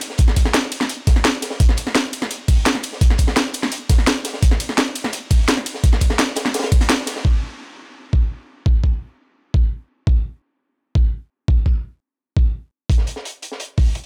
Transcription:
0.01 closed hi-hat, ride
0.10 snare
0.18 kick, closed hi-hat
0.28 snare
0.36 kick, closed hi-hat, ride
0.45 snare
0.54 snare, closed hi-hat
0.63 snare
0.72 closed hi-hat, ride
0.81 snare
0.89 closed hi-hat
1.07 kick, snare, closed hi-hat, ride
1.16 snare
1.24 snare, closed hi-hat
1.42 snare, closed hi-hat, ride
1.50 snare
1.60 kick, closed hi-hat
1.69 snare
1.77 closed hi-hat, ride
1.87 snare
1.95 snare, closed hi-hat
2.13 closed hi-hat, ride
2.22 snare
2.31 closed hi-hat
2.48 kick, closed hi-hat, open hi-hat, ride
2.66 snare, closed hi-hat
2.75 snare, closed hi-hat
2.83 closed hi-hat, ride
2.93 snare
3.01 kick, closed hi-hat
3.10 snare
3.18 kick, closed hi-hat, ride
3.27 snare
3.36 snare, closed hi-hat
3.46 snare
3.54 closed hi-hat, ride
3.63 snare
3.72 closed hi-hat
3.89 kick, snare, closed hi-hat, ride
3.98 snare
4.07 snare, closed hi-hat
4.25 snare, closed hi-hat, ride
4.34 snare
4.42 kick, closed hi-hat
4.51 snare
4.60 closed hi-hat, ride
4.69 snare
4.78 snare, closed hi-hat
4.95 closed hi-hat, ride
5.04 snare
5.13 closed hi-hat
5.30 kick, closed hi-hat, open hi-hat, ride
5.48 snare, closed hi-hat
5.57 snare, closed hi-hat
5.66 closed hi-hat, ride
5.74 snare
5.84 kick, closed hi-hat
5.93 snare
6.01 kick, closed hi-hat, ride
6.10 snare
6.19 snare, closed hi-hat
6.28 snare
6.36 snare, closed hi-hat, ride
6.46 snare
6.54 snare, closed hi-hat
6.59 snare, closed hi-hat
6.63 snare, closed hi-hat
6.72 kick, closed hi-hat, ride
6.81 snare, closed hi-hat
6.89 snare, closed hi-hat
7.07 snare, closed hi-hat, ride
7.16 snare
7.25 kick
8.13 kick
8.66 kick
8.84 kick
9.54 kick
10.07 kick
10.95 kick
11.48 kick
11.66 kick
12.37 kick
12.90 kick, closed hi-hat
12.98 snare
13.07 closed hi-hat
13.16 snare
13.25 closed hi-hat
13.42 closed hi-hat
13.52 snare
13.60 closed hi-hat
13.78 kick, open hi-hat
13.95 closed hi-hat

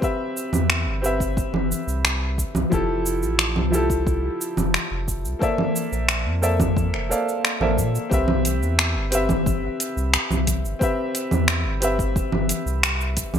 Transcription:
Already playing: B4 E5
0.00 C4 G4 B4 E5, kick, cabasa
0.37 cabasa
0.52 E2, low conga, cabasa
0.70 finger snap, cabasa
0.86 G1
1.02 C4 G4 B4, cabasa
1.06 E5
1.20 kick, cabasa
1.37 kick, cabasa
1.53 G1, low conga
1.72 cabasa
1.87 C2, cabasa
2.05 finger snap, cabasa
2.38 kick, cabasa
2.54 C2, low conga, cabasa
2.70 F1 F3 E4 G4 A4, kick, cabasa
3.06 cabasa
3.22 A1, cabasa
3.39 finger snap, cabasa
3.55 C2, low conga
3.71 F3 E4 G4, cabasa
3.75 A4
3.90 kick, cabasa
4.07 kick, cabasa
4.41 cabasa
4.57 F1, low conga, cabasa
4.74 finger snap, cabasa
4.91 F1
5.08 kick, cabasa
5.25 C2, cabasa
5.39 A#3 A4 C5 D5, kick, cabasa
5.43 E5
5.58 low conga
5.76 cabasa
5.92 A#1, cabasa
6.09 finger snap, cabasa
6.25 F2
6.42 A#3 A4 C5 D5 E5, cabasa
6.60 kick, low conga, cabasa
6.77 kick, cabasa
6.93 F1, finger snap
7.09 A#3 A4 C5 D5 F5, cabasa
7.29 cabasa
7.45 finger snap, cabasa
7.60 A#1 A#3 A4 C5 D5 E5, low conga
7.78 A#2, kick, cabasa
7.95 cabasa
8.09 C2 C4 G4 B4, kick, cabasa
8.14 E5
8.28 low conga
8.45 closed hi-hat, cabasa
8.61 E2, cabasa
8.79 finger snap, cabasa
8.95 G1
9.11 C4 G4 B4, closed hi-hat, cabasa
9.15 E5
9.29 kick, low conga, cabasa
9.46 kick, cabasa
9.80 closed hi-hat, cabasa
9.96 C2, cabasa
10.14 finger snap, cabasa
10.30 C2, low conga, cabasa
10.47 kick, closed hi-hat, cabasa
10.64 G1, cabasa
10.79 C4 G4 B4, kick, cabasa
10.83 E5
11.15 closed hi-hat, cabasa
11.31 E2, low conga, cabasa
11.48 finger snap, cabasa
11.65 G1
11.80 C4 G4 B4 E5, closed hi-hat, cabasa
11.99 kick, cabasa
12.16 kick, cabasa
12.32 G1, low conga
12.49 closed hi-hat, cabasa
12.66 C2, cabasa
12.83 finger snap, cabasa
13.01 cabasa
13.17 kick, closed hi-hat, cabasa
13.33 C2, low conga, cabasa

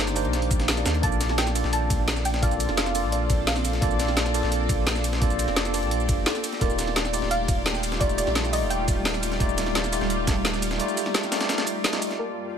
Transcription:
Already playing: G1 D#3 A#3 D4 D#4 G4 C5 D5
0.07 snare, closed hi-hat, shaker
0.15 A#3 D4 D#4 G4 C5, closed hi-hat, open hi-hat, shaker
0.25 C2, closed hi-hat
0.33 A#1, snare, closed hi-hat
0.42 closed hi-hat
0.51 kick, closed hi-hat, shaker
0.60 snare, closed hi-hat
0.68 snare, closed hi-hat, open hi-hat
0.76 A#3 D4 D#4 G4 D5, snare, shaker
0.86 D#2, snare, closed hi-hat, shaker
0.94 closed hi-hat
1.02 A#1 A#3 C4 D4 F4 A4 D5 A5, kick, closed hi-hat
1.12 shaker
1.21 snare, closed hi-hat, ride, shaker
1.29 A5, snare
1.38 G5, snare, closed hi-hat
1.47 snare, shaker
1.55 A#3 D4 F4 A4 D5, closed hi-hat, ride, shaker
1.64 A#1, snare
1.73 A5, closed hi-hat
1.90 kick, closed hi-hat, ride, shaker
2.08 snare, closed hi-hat
2.16 snare, shaker
2.25 G5, closed hi-hat, ride, shaker
2.34 snare, closed hi-hat
2.41 A#3 D4 F4 A4 D5 F5, kick, closed hi-hat
2.51 closed hi-hat, shaker
2.60 closed hi-hat, ride, shaker
2.69 F1, snare
2.77 F5, snare, closed hi-hat
2.86 snare, shaker
2.94 A#3 D4 F4 A4 D5, closed hi-hat, open hi-hat, ride, shaker
3.04 A#1
3.12 D5, closed hi-hat
3.30 kick, closed hi-hat, ride, shaker
3.47 F5, snare, closed hi-hat, open hi-hat
3.56 snare, shaker
3.65 closed hi-hat, ride, shaker
3.73 snare, closed hi-hat
3.81 A#1 A#3 D4 F4 G4 A4 D5, kick, closed hi-hat
3.91 shaker
3.99 snare, closed hi-hat, ride, shaker
4.08 snare
4.17 snare, closed hi-hat
4.26 snare, shaker
4.34 A#3 D4 F4 A4 D5, closed hi-hat, ride, shaker
4.43 A#1, snare
4.52 closed hi-hat
4.69 kick, closed hi-hat, ride, shaker
4.87 snare, closed hi-hat
4.95 snare, shaker
5.04 closed hi-hat, ride, shaker
5.13 snare, closed hi-hat
5.21 A#3 D4 F4 A4 D5, kick, closed hi-hat
5.30 closed hi-hat, shaker
5.39 closed hi-hat, ride, shaker
5.48 F1, snare
5.56 snare, closed hi-hat
5.65 snare, closed hi-hat, shaker
5.73 A#3 D4 F4 A4 D5, closed hi-hat, open hi-hat, ride, shaker
5.83 A#1, closed hi-hat
5.91 closed hi-hat
6.00 shaker
6.09 F1, kick, closed hi-hat, ride, shaker
6.26 A4, snare, closed hi-hat, open hi-hat
6.35 snare, shaker
6.44 closed hi-hat, ride, shaker
6.53 snare, closed hi-hat
6.60 D#1 G3 A#3 D#4 F4 G4 A#4 D5, kick, closed hi-hat
6.70 shaker
6.79 snare, closed hi-hat, ride, shaker
6.87 snare
6.96 D5, snare, closed hi-hat
7.05 snare, shaker
7.13 A3 D#4 F4 G4 D5, closed hi-hat, ride, shaker
7.22 D#1, snare
7.31 F5, closed hi-hat
7.48 kick, closed hi-hat, ride, shaker
7.66 snare, closed hi-hat
7.74 snare, shaker
7.83 closed hi-hat, ride, shaker
7.92 snare, closed hi-hat
7.99 A3 D#4 F4 G4 D5, kick, closed hi-hat
8.09 closed hi-hat, shaker
8.18 D5, closed hi-hat, ride, shaker
8.27 A#1, snare
8.35 snare, closed hi-hat
8.45 snare, shaker
8.52 A3 D#4 F4 G4 D5 D#5, closed hi-hat, open hi-hat, ride, shaker
8.62 D#1
8.70 G5, closed hi-hat
8.88 kick, closed hi-hat, ride, shaker
9.05 snare, closed hi-hat, open hi-hat
9.14 snare, shaker
9.23 closed hi-hat, ride, shaker
9.32 snare, closed hi-hat
9.39 D#1 A3 D#4 F4 G4 D5, kick, closed hi-hat
9.49 shaker
9.58 snare, closed hi-hat, ride, shaker
9.67 snare
9.75 snare, closed hi-hat
9.84 snare, shaker
9.92 A3 D#4 F4 G4 D5, closed hi-hat, ride, shaker
10.01 D#1, snare
10.10 closed hi-hat
10.27 kick, snare, closed hi-hat, ride, shaker
10.45 snare, closed hi-hat
10.54 snare, shaker
10.62 closed hi-hat, ride, shaker
10.71 snare, closed hi-hat
10.78 A3 D#4 F4 G4 D5, closed hi-hat
10.88 closed hi-hat, shaker
10.97 closed hi-hat, ride, shaker
11.06 snare
11.14 snare, closed hi-hat
11.23 snare, closed hi-hat, shaker
11.31 A3 D#4 F4 G4 D5, snare, closed hi-hat, open hi-hat, ride, shaker
11.41 snare, closed hi-hat
11.49 snare, closed hi-hat
11.58 snare, closed hi-hat
11.67 closed hi-hat, ride, shaker
11.84 snare, closed hi-hat
11.92 A3 D#4 F4 G4 D#5, snare, closed hi-hat, shaker
12.02 closed hi-hat, ride, shaker
12.10 snare, closed hi-hat
12.18 G2 A#3 F4 G4 A#4 D5 A5

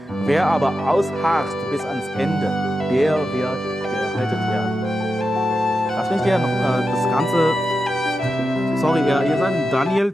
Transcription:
Already playing: B3 G4 B4
0.09 G2 D5
0.26 D3
0.43 B3
0.61 G4
0.79 B4 E5
0.96 G4
1.13 B4 D5
1.31 G4
1.49 B4
1.66 G4
1.79 B4 G5
1.99 G4
2.13 G2 F#5
2.30 D3
2.46 B3
2.64 G4
2.80 B4 E5
2.97 G4
3.14 B4 D5
3.31 G4
3.47 B4
3.64 G4
3.81 B4 G5
3.98 G4
4.14 A2 F#5
4.32 F#3
4.48 A3
4.66 F#4
4.82 C5
4.87 G5
5.00 A4
5.18 C5 A5
5.35 F#4
5.51 C5
5.69 A4
5.86 C5 F#5
6.02 F#4
6.19 B2 G5
6.36 B3
6.52 G3
6.69 D4
6.87 B4 A5
7.03 G4
7.20 D5 B5
7.37 G4
7.55 D5
7.70 G4
7.87 B4 G5
8.05 D4
8.21 C3 E5
8.39 C4
8.55 G3
8.72 E4
8.87 E5 F#5
9.05 G4
9.21 E5
9.28 F#5
9.34 G4 E5
9.53 E5
9.70 G4
9.86 E5 A5

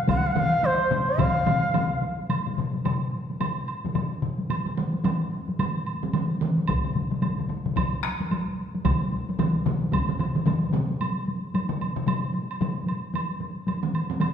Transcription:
0.08 F5, taiko, taiko low-mid, taiko mid, taiko high, high woodblock
0.17 F#5
0.24 F5, taiko high
0.32 F#5, taiko high
0.36 F5, taiko low-mid, taiko mid
0.52 taiko high
0.63 C5, taiko high, high woodblock
0.80 taiko high
0.91 taiko low-mid, taiko mid, taiko high
1.07 taiko high
1.18 F5, taiko, taiko low-mid, taiko mid, taiko high, high woodblock
1.46 taiko low-mid, taiko mid, taiko high, high woodblock
1.63 taiko high
1.74 taiko low-mid, taiko mid, taiko high, high woodblock
1.91 taiko high
2.01 taiko high
2.18 taiko high
2.29 taiko low-mid, taiko high, high woodblock
2.47 taiko low-mid
2.57 taiko low-mid, taiko high
2.74 taiko high
2.85 taiko low-mid, taiko high, high woodblock
3.30 taiko high
3.40 taiko low-mid, taiko high, high woodblock
3.68 high woodblock
3.84 taiko low-mid, taiko high
3.95 taiko low-mid, taiko high, high woodblock
4.22 taiko low-mid
4.39 taiko high
4.50 taiko mid, taiko high, high woodblock
4.66 taiko mid
4.77 taiko mid, taiko high
4.93 taiko high
5.04 taiko mid, taiko high, high woodblock
5.48 taiko high
5.59 taiko mid, taiko high, high woodblock
5.87 high woodblock
6.03 taiko mid, taiko high
6.13 taiko mid, taiko high, high woodblock
6.41 taiko mid
6.57 taiko high
6.67 taiko, taiko low-mid, taiko high, high woodblock
6.84 taiko low-mid
6.95 taiko low-mid, taiko high
7.11 taiko low-mid, taiko high
7.22 taiko low-mid, taiko high, high woodblock
7.39 taiko low-mid
7.49 taiko low-mid
7.66 taiko low-mid, taiko high
7.76 taiko, taiko low-mid, taiko high, high woodblock
8.03 taiko rim, high woodblock
8.20 taiko high
8.31 taiko high, high woodblock
8.74 taiko high
8.85 taiko, taiko low-mid, taiko mid, taiko high, high woodblock
9.13 taiko high
9.29 taiko high
9.39 taiko low-mid, taiko mid, taiko high, high woodblock
9.66 taiko low-mid, taiko mid
9.82 taiko high
9.92 taiko, taiko low-mid, taiko mid, taiko high, high woodblock
10.08 taiko low-mid, taiko mid
10.19 taiko low-mid, taiko mid, high woodblock
10.35 taiko low-mid, taiko mid, taiko high
10.46 taiko low-mid, taiko mid, taiko high, high woodblock
10.73 taiko low-mid, taiko mid
10.90 taiko high
11.01 taiko high, high woodblock
11.17 taiko high
11.28 taiko high
11.44 taiko high
11.54 taiko high, high woodblock
11.69 taiko low-mid, taiko high
11.81 taiko high, high woodblock
11.96 taiko low-mid, taiko high
12.07 taiko low-mid, taiko high, high woodblock
12.24 taiko high
12.34 taiko high
12.50 taiko high, high woodblock
12.61 taiko low-mid, taiko high, high woodblock
12.87 taiko high, high woodblock
13.03 taiko high
13.14 taiko high, high woodblock
13.30 taiko high
13.40 taiko high
13.57 taiko high
13.67 taiko high, high woodblock
13.83 taiko mid
13.94 taiko high, high woodblock
14.10 taiko mid, taiko high
14.20 taiko mid, taiko high, high woodblock

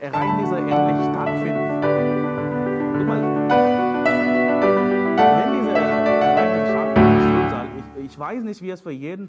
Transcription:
0.13 D3 A5
0.22 B5
0.27 A3 A5
0.43 F#4
0.57 D4
0.71 D3 A4 D5 F#5
0.86 A3
0.99 F#4
1.14 D4
1.26 D3 E5
1.42 A3
1.55 F#4
1.69 D4
1.82 D3 G4 B4 D5
1.96 B3
2.11 G4
2.23 D4
2.38 D3
2.52 B3
2.66 G4
2.80 D4
2.94 D3
3.08 A3
3.23 F#4
3.36 D4
3.50 B3 B4 D5 F#5
3.65 B3
3.78 F#4
3.94 D4
4.06 B3 E5
4.21 B3
4.35 F#4
4.48 D4
4.62 G3 G4 B4 D5
4.76 B3
4.91 G4
5.05 E4
5.18 A3 A4 D5 F#5
5.34 A3
5.48 F#4
5.64 D4
5.75 A3 E5
5.91 A3
6.06 F#4 D5
6.21 D4 F#5
6.37 A3 A4 C#5 E5
6.52 A3
6.69 G4
6.83 C#4
6.96 D2 A2 F#3 A3 D4 F#4 D5

